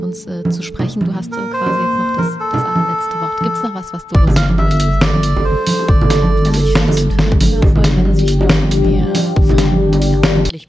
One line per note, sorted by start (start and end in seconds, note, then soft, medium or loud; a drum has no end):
0.00 3.67 G3 medium
0.00 3.67 D4 medium
0.00 0.66 A4 medium
0.45 high conga medium
0.67 3.71 A#3 medium
0.79 low conga medium
1.01 high conga medium
1.32 1.52 A#4 medium
1.53 2.21 C5 loud
1.66 high bongo medium
1.66 high conga medium
2.18 2.28 A#4 medium
2.18 high conga medium
2.40 3.67 A4 medium
2.54 low conga medium
2.75 high bongo soft
2.75 high conga medium
3.41 high conga medium
4.14 5.35 G1 loud
4.14 10.49 G3 medium
4.14 10.49 D4 medium
4.14 7.61 A4 loud
4.14 4.24 D5 loud
4.14 kick loud
4.27 high bongo medium
4.27 low conga medium
4.36 4.46 F5 loud
4.36 snare medium
4.36 closed hi-hat medium
4.49 high conga loud
4.58 5.03 E5 loud
4.58 high bongo medium
4.71 closed hi-hat soft
4.80 closed hi-hat medium
5.01 5.46 D5 loud
5.01 snare loud
5.01 high bongo medium
5.14 high conga medium
5.23 closed hi-hat medium
5.36 5.56 G1 loud
5.36 high bongo medium
5.45 5.90 C5 loud
5.67 open hi-hat loud
5.67 high conga loud
5.79 high bongo medium
5.88 7.08 G1 loud
5.88 6.50 D5 medium
5.88 kick loud
6.01 low conga loud
6.10 snare medium
6.10 closed hi-hat medium
6.10 high bongo medium
6.23 high conga medium
6.45 closed hi-hat soft
6.54 open hi-hat medium
6.54 high bongo medium
6.75 snare loud
6.88 high bongo medium
6.88 high conga medium
6.97 closed hi-hat medium
7.10 7.61 G1 medium
7.19 snare medium
7.32 kick loud
7.32 high bongo medium
7.41 open hi-hat loud
7.41 high conga medium
7.62 8.82 G1 loud
7.62 10.49 G4 medium
7.62 kick loud
7.62 high bongo medium
7.76 low conga medium
7.84 snare medium
7.84 closed hi-hat medium
7.97 high conga medium
8.05 high bongo medium
8.19 closed hi-hat soft
8.28 closed hi-hat medium
8.41 high bongo medium
8.49 snare loud
8.63 high conga medium
8.71 closed hi-hat medium
8.84 9.04 G1 loud
8.84 high bongo medium
9.15 open hi-hat medium
9.15 high bongo medium
9.15 high conga medium
9.36 10.45 G1 loud
9.36 kick loud
9.49 low conga medium
9.58 snare medium
9.58 closed hi-hat medium
9.58 high bongo soft
9.72 high conga medium
9.93 closed hi-hat soft
9.93 high bongo medium
10.02 open hi-hat medium
10.23 snare loud
10.35 high bongo medium
10.35 high conga medium
10.45 10.49 G1 medium
10.45 closed hi-hat medium